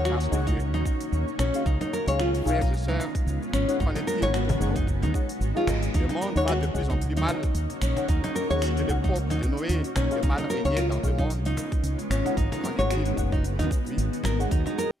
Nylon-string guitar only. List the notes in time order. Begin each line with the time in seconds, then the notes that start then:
0.05 F#4
0.47 D#4
0.74 D#4
1.39 C#4
1.66 D#4
1.81 D#4
1.93 A#4
2.08 C#5
2.20 F4
2.61 D#4
2.88 D#4
3.53 C#4
3.80 D#4
3.96 D#4
4.07 A#4
4.23 C#5
4.34 F#4
4.76 D#4
5.03 D#4
5.57 F4
5.69 D#5
5.95 D#4
6.10 D#4
6.22 A#4
6.37 C#5
6.48 F#4
6.90 D#4
7.17 D#4
7.82 C#4
8.09 D#4
8.24 D#4
8.36 A#4
8.51 C#5
8.62 F#4
9.04 D#4
9.31 D#4
9.97 C#4
10.23 D#4
10.38 D#4
10.50 A#4
10.65 C#5
10.77 F4
11.19 D#4
11.46 D#4
12.11 C#4
12.37 D#4
12.52 D#4
12.64 A#4
12.79 C#5
12.90 F#4
13.33 D#4
13.59 D#4
14.25 A#4
14.51 D#4
14.67 D#4
14.78 A#4